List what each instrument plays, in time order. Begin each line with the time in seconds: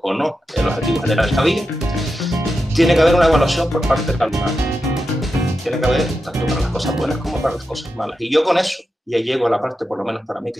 0.56 fingered electric bass A#1, clean electric guitar G#3 C#4 F4, kick, snare, closed hi-hat, high conga, low conga, shekere
0.69 closed hi-hat, shekere
0.81 fingered electric bass A#1, clean electric guitar C#3 G#3 C#4 F4, snare, closed hi-hat
0.95 closed hi-hat, high conga, shekere
1.06 fingered electric bass A#2, clean electric guitar D#3, closed hi-hat, high conga, shekere
1.20 kick, snare, high conga
1.31 fingered electric bass F2, clean electric guitar C#3 G#3 C#4 F4, kick, open hi-hat, low conga, shekere
1.45 clean electric guitar C#4 F4, closed hi-hat, shekere
1.56 closed hi-hat, high conga, shekere
1.69 clean electric guitar D#3, closed hi-hat
1.81 fingered electric bass G#1, clean electric guitar G#3 C#4 F4, kick, closed hi-hat, high conga, shekere
1.94 clean electric guitar D#3, snare, closed hi-hat, shekere
2.05 closed hi-hat, high conga, shekere
2.20 clean electric guitar F3, closed hi-hat
2.31 clean electric guitar G#3 C#4 F4, closed hi-hat, high conga, low conga, shekere
2.45 fingered electric bass A#1, clean electric guitar D#3, snare, closed hi-hat, shekere
2.56 fingered electric bass G#1, kick, snare, closed hi-hat, high conga, low conga, shekere
2.70 shekere
2.81 fingered electric bass C#2, clean electric guitar C#3 G#3 C#4 F4, snare, closed hi-hat, low conga
2.95 clean electric guitar C#4 F4, closed hi-hat, high conga, shekere
3.07 fingered electric bass G#1, clean electric guitar D#3, closed hi-hat, high conga, shekere
3.21 kick, snare, closed hi-hat, high conga
3.32 fingered electric bass A#1, clean electric guitar C#3 G#3 C#4, muted clean electric guitar stroke, kick, snare, open hi-hat, low conga, shekere
3.45 clean electric guitar C#4 F4, high conga, shekere
3.56 closed hi-hat, high conga, shekere
3.71 clean electric guitar D#3, closed hi-hat
3.82 fingered electric bass A#1, clean electric guitar G#3 C#4 F4, kick, snare, closed hi-hat, high conga, shekere
3.96 clean electric guitar D#3, snare, closed hi-hat, shekere
4.08 fingered electric bass A#1, kick, closed hi-hat, high conga, shekere
4.21 muted fingered electric bass stroke, muted clean electric guitar stroke
4.32 fingered electric bass G#1, clean electric guitar G#3 C#4 F4, snare, closed hi-hat, high conga, low conga, shekere
4.46 clean electric guitar D#3, snare, shekere
4.58 fingered electric bass C2, clean electric guitar D#3 A#3 C4 F#4, kick, snare, closed hi-hat, high conga, shekere
4.71 closed hi-hat, shekere
4.82 fingered electric bass C2, clean electric guitar C#3 D#3 A#3 C4 F#4, closed hi-hat
4.96 snare, closed hi-hat, high conga, shekere
5.08 fingered electric bass C3, clean electric guitar D#3, closed hi-hat, high conga, shekere
5.22 kick, snare, high conga
5.33 fingered electric bass F#2, clean electric guitar C#3 D#3 A#3 C4 F#4, kick, open hi-hat, low conga, shekere
5.48 closed hi-hat, high conga, shekere
5.59 closed hi-hat, high conga, shekere
5.73 clean electric guitar D#3, closed hi-hat
5.83 fingered electric bass A#1, clean electric guitar D#3 A#3 C4 F#4, kick, closed hi-hat, high conga, shekere
5.96 clean electric guitar D#3, snare, closed hi-hat, shekere
6.09 closed hi-hat, high conga, shekere
6.23 closed hi-hat
6.34 clean electric guitar D#3 A#3 C4 F#4, closed hi-hat, low conga, shekere
6.47 fingered electric bass C2, clean electric guitar D#3, snare, closed hi-hat, shekere
6.59 fingered electric bass A#1, kick, snare, closed hi-hat, high conga, shekere
6.74 shekere
6.83 fingered electric bass D#2, clean electric guitar C#3 D#3 A#3 C4 F#4, closed hi-hat
6.98 snare, closed hi-hat, high conga, shekere
7.09 fingered electric bass A#1, clean electric guitar D#3, closed hi-hat, shekere
7.25 kick, snare, closed hi-hat, high conga
7.35 fingered electric bass C2, clean electric guitar C#3 D#3 A#3 C4 F#4, kick, snare, open hi-hat, low conga, shekere
7.49 high conga, shekere
7.61 closed hi-hat, high conga, shekere
7.73 clean electric guitar D#3, closed hi-hat
7.84 fingered electric bass C2, clean electric guitar D#3 A#3 C4 F#4, kick, closed hi-hat, high conga, shekere
7.99 clean electric guitar D#3, snare, closed hi-hat, shekere
8.10 fingered electric bass C2, kick, closed hi-hat, high conga, shekere
8.24 clean electric guitar F3, high conga
8.32 clean electric guitar D#3 C4 F#4, low conga
8.36 fingered electric bass A#1, closed hi-hat, low conga, shekere
8.49 clean electric guitar D#3, snare, low conga, shekere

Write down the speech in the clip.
o no el objetivo general que había, tiene que haber una evaluación por parte del alumnado tiene que haber tanto para las cosas buenas como para las cosas malas. Y yo con eso, ya llego a la parte, por lo menos para mí, que